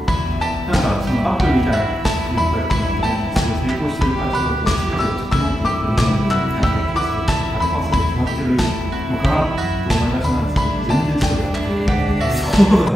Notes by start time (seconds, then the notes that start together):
0.08 E2 B2 E3 G3 B3 E4 B5, kick, tambourine
0.40 E3 G3 B3 E4 G4 A5, tambourine
0.73 G2 E3 G3 B3 E4 G5, kick, snare, clap, tambourine
1.07 E3 G3 B3 E4 G4, tambourine
1.40 E2 G4 F#5, kick
1.72 F#4 E5, tambourine
2.04 E2 E3 G3 B3 E4 A5, kick, snare, clap, tambourine
2.38 E2 E3 G3 B3 E4 B5, tambourine
2.70 E2 B2 E3 G3 B3 E4 B5, kick, tambourine
3.03 E3 G3 B3 E4 G4 A5, tambourine
3.36 E2 E3 G3 B3 E4 G5, kick, snare, clap, tambourine
3.68 E3 G3 B3 E4 G4, clap, tambourine
4.01 E3 G4 B5, kick
4.33 D2 F#5 B5, tambourine
4.65 E2 E3 G3 B3 E4 G4 D6, kick, snare, clap, tambourine
4.99 E3 G3 B3 E4 E6, tambourine
5.31 E2 E3 A3 C4 E4 E6, kick, tambourine
5.65 A3 C4 G4 D6, tambourine
5.98 C3 E3 A3 C4 E4 D6, kick, snare, clap, tambourine
6.30 A3 C4 E4 F#4 E6, clap, tambourine
6.63 E2 G4 E6, kick
6.96 F#4 D6, tambourine
7.28 E2 E3 A3 C4 E4 A5, kick, snare, clap, tambourine
7.60 E2 A3 C4 E4 B5, tambourine
7.92 E2 E3 A3 C4 E4 B5, kick, tambourine
8.26 A3 C4 E4 G4, tambourine
8.58 E2 E3 A3 C4 E4 A5, kick, snare, clap, tambourine
8.91 A3 C4 E4 F#4, tambourine
9.24 E3 G4, kick
9.58 F#2 F#4, tambourine
9.90 E2 E3 A3 C4 E4 A5, kick, snare, clap, tambourine
10.23 D2 A3 D4 E4 B5, tambourine
10.56 D3 A3 D4 E4 B5, kick, tambourine
10.89 A3 D4 E4 G4 A5, tambourine
11.22 E2 D3 A3 D4 E4 G5, kick, snare, clap, tambourine
11.54 A3 D4 E4, clap, tambourine
11.88 D2 G4 F#5, kick
12.20 F#4 E5, tambourine
12.53 D2 D3 A3 D4 E4 A5, kick, snare, clap, tambourine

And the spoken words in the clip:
なんかそのアップルみたいなグループやってもいろんなすごい成功してる会社だと全てが整っていても確かにプロセス が100%決まってる のかなと思いがちなんですけど全然そうではなくて、えー、そう